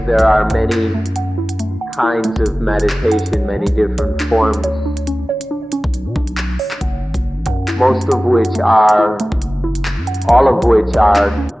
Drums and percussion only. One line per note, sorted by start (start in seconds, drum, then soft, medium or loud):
0.19 kick loud
0.19 closed hi-hat medium
0.50 kick medium
0.50 closed hi-hat loud
0.72 clap loud
0.72 closed hi-hat medium
1.06 closed hi-hat medium
1.16 closed hi-hat medium
1.49 closed hi-hat medium
1.59 closed hi-hat medium
1.93 closed hi-hat medium
2.24 closed hi-hat loud
2.36 kick loud
2.46 closed hi-hat medium
2.80 closed hi-hat medium
2.90 clap loud
3.11 closed hi-hat medium
3.19 closed hi-hat medium
3.26 closed hi-hat medium
3.33 kick loud
3.33 closed hi-hat medium
3.67 kick medium
3.67 closed hi-hat medium
3.98 kick loud
3.98 closed hi-hat loud
4.20 clap loud
4.20 closed hi-hat medium
4.53 closed hi-hat medium
4.64 closed hi-hat medium
4.97 closed hi-hat medium
5.07 closed hi-hat medium
5.41 closed hi-hat medium
5.72 closed hi-hat loud
5.84 kick loud
5.94 closed hi-hat medium
6.16 kick medium
6.27 closed hi-hat medium
6.38 clap loud
6.59 open hi-hat medium
6.71 clap medium
6.81 kick loud
6.81 closed hi-hat medium
7.14 kick loud
7.14 closed hi-hat medium
7.46 kick medium
7.46 closed hi-hat loud
7.68 clap loud
7.68 closed hi-hat medium
8.01 closed hi-hat medium
8.11 closed hi-hat medium
8.45 closed hi-hat medium
8.55 closed hi-hat medium
8.89 closed hi-hat medium
9.20 closed hi-hat loud
9.32 kick medium
9.42 closed hi-hat medium
9.75 closed hi-hat medium
9.85 clap loud
10.07 closed hi-hat medium
10.14 closed hi-hat medium
10.22 closed hi-hat medium
10.29 kick loud
10.29 closed hi-hat medium
10.62 kick loud
10.62 closed hi-hat medium
10.94 kick loud
10.94 closed hi-hat loud
11.15 clap loud
11.15 closed hi-hat medium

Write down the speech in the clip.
there are many kinds of meditation, many different forms, most of which are all of which are